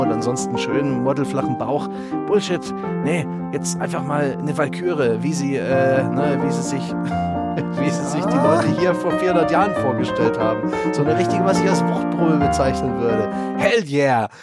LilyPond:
<<
  \new Staff \with { instrumentName = "Grand piano" } { \time 4/4 \key bes \major \tempo 4 = 88 g'8. bes'16 c''4 g''4 g'8. g'16 | a'2. r4 | f'8. a'16 bes'4 f''4 d''8. ees''16 | d''8 c''8 ees''16 f''16 d''16 ees''16 d''8 c''16 bes'16 c''8 a'8 |
f'8. a'16 bes'4 f''4 ees''8. d''16 | }
  \new Staff \with { instrumentName = "Grand piano" } { \time 4/4 \key bes \major ees16 c'16 g16 c'16 ees16 g16 c'16 g16 ees16 c'16 g16 c'16 ees16 g16 c'16 g16 | f16 c'16 f16 c'16 f16 f16 c'16 f16 f16 c'16 f16 c'16 f16 f16 c'16 f16 | \tuplet 3/2 { bes,8 <f bes d'>8 <f bes d'>8 <f bes d'>8 <f bes d'>8 <f bes d'>8 f,8 <f bes d'>8 <f bes d'>8 <f bes d'>8 <f bes d'>8 <f bes d'>8 } | \tuplet 3/2 { a,8 <fis ees'>8 <fis ees'>8 <fis ees'>8 <fis ees'>8 <fis ees'>8 a,8 <fis ees'>8 <fis ees'>8 <fis ees'>8 <fis ees'>8 <fis ees'>8 } |
\tuplet 3/2 { bes,8 <f bes d'>8 <f bes d'>8 <f bes d'>8 <f bes d'>8 <f bes d'>8 ees,8 <g c'>8 <g c'>8 <g c'>8 <g c'>8 <g c'>8 } | }
>>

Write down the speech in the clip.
und ansonsten schönen modelflachen Bauch. Bullshit. Nee, jetzt einfach mal eine Valkyrie, wie sie, äh, ne, wie sie sich, wie sie Ja. sich die Leute hier vor 400 Jahren vorgestellt haben. So eine richtige, was ich als Wuchtprobe bezeichnen würde. Hell yeah!